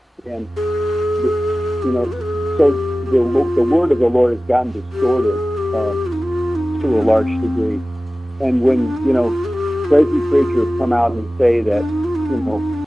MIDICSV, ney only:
0, 0, Header, 1, 2, 480
1, 0, Start_track
1, 0, Tempo, 500000
1, 12331, End_track
2, 0, Start_track
2, 0, Title_t, "Ney"
2, 0, Program_c, 0, 77
2, 540, Note_on_c, 0, 68, 86
2, 1749, Note_on_c, 0, 67, 68
2, 1763, Note_off_c, 0, 68, 0
2, 1962, Note_on_c, 0, 65, 60
2, 1977, Note_off_c, 0, 67, 0
2, 2036, Note_on_c, 0, 71, 53
2, 2050, Note_off_c, 0, 65, 0
2, 2130, Note_on_c, 0, 68, 72
2, 2144, Note_off_c, 0, 71, 0
2, 2490, Note_on_c, 0, 67, 76
2, 2504, Note_off_c, 0, 68, 0
2, 2926, Note_off_c, 0, 67, 0
2, 2932, Note_on_c, 0, 67, 43
2, 3005, Note_on_c, 0, 65, 63
2, 3020, Note_off_c, 0, 67, 0
2, 3916, Note_off_c, 0, 65, 0
2, 4727, Note_on_c, 0, 67, 76
2, 5028, Note_on_c, 0, 68, 70
2, 5042, Note_off_c, 0, 67, 0
2, 5349, Note_on_c, 0, 67, 68
2, 5363, Note_off_c, 0, 68, 0
2, 5819, Note_on_c, 0, 65, 70
2, 5833, Note_off_c, 0, 67, 0
2, 5878, Note_on_c, 0, 63, 58
2, 5893, Note_off_c, 0, 65, 0
2, 5975, Note_on_c, 0, 65, 71
2, 5989, Note_off_c, 0, 63, 0
2, 6291, Note_on_c, 0, 63, 65
2, 6305, Note_off_c, 0, 65, 0
2, 6536, Note_on_c, 0, 62, 60
2, 6550, Note_off_c, 0, 63, 0
2, 6738, Note_on_c, 0, 60, 59
2, 6752, Note_off_c, 0, 62, 0
2, 6804, Note_on_c, 0, 62, 52
2, 6819, Note_off_c, 0, 60, 0
2, 6885, Note_on_c, 0, 60, 61
2, 6899, Note_off_c, 0, 62, 0
2, 7458, Note_off_c, 0, 60, 0
2, 8319, Note_on_c, 0, 62, 59
2, 8380, Note_on_c, 0, 63, 48
2, 8394, Note_off_c, 0, 62, 0
2, 8436, Note_on_c, 0, 62, 62
2, 8450, Note_off_c, 0, 63, 0
2, 8610, Note_on_c, 0, 63, 68
2, 8625, Note_off_c, 0, 62, 0
2, 8794, Note_on_c, 0, 65, 78
2, 8809, Note_off_c, 0, 63, 0
2, 9068, Note_on_c, 0, 68, 55
2, 9083, Note_off_c, 0, 65, 0
2, 9152, Note_on_c, 0, 67, 72
2, 9166, Note_off_c, 0, 68, 0
2, 9452, Note_on_c, 0, 65, 75
2, 9467, Note_off_c, 0, 67, 0
2, 10671, Note_off_c, 0, 65, 0
2, 11251, Note_on_c, 0, 62, 68
2, 11416, Note_on_c, 0, 63, 68
2, 11430, Note_off_c, 0, 62, 0
2, 11560, Note_on_c, 0, 65, 74
2, 11575, Note_off_c, 0, 63, 0
2, 11667, Note_on_c, 0, 63, 70
2, 11681, Note_off_c, 0, 65, 0
2, 11768, Note_on_c, 0, 62, 75
2, 11782, Note_off_c, 0, 63, 0
2, 11879, Note_on_c, 0, 60, 67
2, 11893, Note_off_c, 0, 62, 0
2, 12013, Note_on_c, 0, 63, 75
2, 12027, Note_off_c, 0, 60, 0
2, 12225, Note_on_c, 0, 62, 69
2, 12239, Note_off_c, 0, 63, 0
2, 12331, Note_off_c, 0, 62, 0
2, 12331, End_track
0, 0, End_of_file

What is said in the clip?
and the, you know, so the the word of the Lord has gotten distorted uh, to a large degree. And when you know crazy preachers come out and say that you know